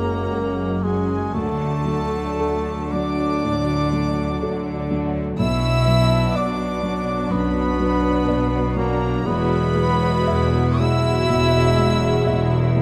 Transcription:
Already playing: double bass section F#1, cello section F#2, felt piano C#3 G#3 A#4, viola section F#3 G#3, french horn section G#3 C#4, cor anglais A#3, violin section C#4 F#4 A#5, flute A#4
0.33 double bass section F#1, cello section F#2, felt piano A#4
0.83 viola section F#3 G#3, cor anglais G#3, felt piano G#3, violin section C#4 F#4 G#5, flute G#4
1.34 felt piano D2, double bass section D2, cello section D3, french horn section F#3 D4, viola section F#3 A3, cor anglais A3, violin section D4 F#4 A5, flute A4
1.85 viola section F#3 A3, felt piano F#3, violin section D4 F#4
2.38 double bass section D2, cello section D3, felt piano A4
2.92 viola section F#3 A3, felt piano F#3, cor anglais D4, violin section D4 F#4 D6, flute D5
3.43 double bass section D2, felt piano A2, cello section D3
3.93 felt piano F#3, viola section F#3 A3, violin section D4 F#4
4.42 double bass section D2, cello section D3, felt piano A4
4.90 viola section F#3 A3, felt piano F#3, violin section D4 F#4
5.39 double bass section B1, felt piano B1, cello section B2, french horn section F#3 D4, cor anglais E4, flute E5, violin section E6
5.87 viola section F#3 B3, felt piano F#3, violin section D4 F#4
6.35 double bass section B1, cello section B2, cor anglais D4, felt piano D5, flute D5, violin section D6
6.83 felt piano F#3, viola section F#3 B3, violin section D4 F#4
7.30 double bass section B1, felt piano F#2, cello section B2, cor anglais B3, flute B4, violin section B5
7.79 felt piano F#3, viola section F#3 B3, violin section D4 F#4
8.28 double bass section B1, cello section B2, felt piano D5
8.76 felt piano F#3, viola section F#3 D4, cor anglais A#3, violin section D4 F#4 A#5, flute A#4
9.25 double bass section E1, felt piano E2, cello section E2, viola section F#3 G#3, french horn section G#3 F#4, cor anglais B3, violin section E4 F#4 B5, flute B4
9.75 viola section F#3 G#3, felt piano G#3, violin section E4 F#4
10.27 double bass section E1, cello section E2, felt piano E5
10.80 viola section F#3 G#3, felt piano G#3, cor anglais E4, violin section E4 F#4 E6, flute E5
11.29 double bass section E1, cello section E2, felt piano B2
11.78 viola section F#3 G#3, felt piano G#3, violin section E4 F#4
12.27 double bass section E1, cello section E2, felt piano E5
12.75 viola section F#3 G#3, felt piano G#3, violin section E4 F#4

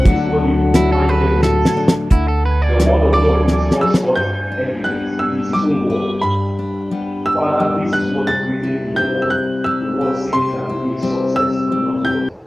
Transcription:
Already playing: upright piano F#5
0.05 upright bass D2, steel-string acoustic guitar D3 F#3 D4 F#4 A4, kick, closed hi-hat
0.74 steel-string acoustic guitar F#3 F#4, clean electric guitar E4, snare, closed hi-hat
0.92 clean electric guitar A4
1.09 steel-string acoustic guitar A4, clean electric guitar B4
1.43 steel-string acoustic guitar A2, clean electric guitar A4, snare
1.65 snare
1.77 steel-string acoustic guitar D4
1.88 snare
2.10 upright bass D2, steel-string acoustic guitar D3, clean electric guitar E4, kick, closed hi-hat
2.28 clean electric guitar A4
2.45 clean electric guitar B4
2.62 clean electric guitar D5
2.80 steel-string acoustic guitar F#3, snare, closed hi-hat
3.13 steel-string acoustic guitar A4, clean electric guitar D5, upright piano D6
3.48 steel-string acoustic guitar E3, snare
3.71 snare
3.81 steel-string acoustic guitar F#3, upright piano E6
3.94 snare
4.16 steel-string acoustic guitar G2, upright piano G6
4.52 steel-string acoustic guitar D4
4.84 steel-string acoustic guitar G3 B3, upright piano F#6
5.19 upright piano E6
5.53 steel-string acoustic guitar G3, upright piano D6
5.90 steel-string acoustic guitar B4
6.21 steel-string acoustic guitar G2, upright piano B5
6.59 steel-string acoustic guitar D4
6.91 steel-string acoustic guitar G3 B3
7.26 upright piano E6
7.60 steel-string acoustic guitar G3
7.93 steel-string acoustic guitar B4, upright piano F#6
8.27 steel-string acoustic guitar C3, upright piano A6
8.63 steel-string acoustic guitar E4
8.96 steel-string acoustic guitar G3 C4, upright piano G6
9.22 upright piano E6
9.30 upright piano F#6
9.64 steel-string acoustic guitar G3, upright piano E6
10.01 steel-string acoustic guitar G4
10.33 steel-string acoustic guitar C3, upright piano C6
10.69 steel-string acoustic guitar E4
11.02 steel-string acoustic guitar G3 C4
11.36 upright piano E6
11.72 steel-string acoustic guitar G3
12.05 steel-string acoustic guitar G4, upright piano G6

